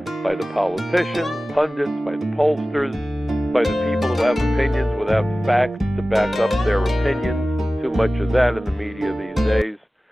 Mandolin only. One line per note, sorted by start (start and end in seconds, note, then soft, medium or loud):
3.66 3.99 F4 medium
4.03 4.14 F4 medium
4.17 4.36 D4 medium
4.17 4.20 D#4 soft
4.40 5.42 D4 medium
6.16 6.33 D4 medium
6.36 6.51 D#4 medium
6.53 6.86 G4 medium
6.89 8.27 D#4 medium
9.38 9.62 F4 medium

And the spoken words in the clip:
by the politicians, pundits, by the pollsters, by the people who have opinions without facts to back up their opinions, too much of that in the media these days,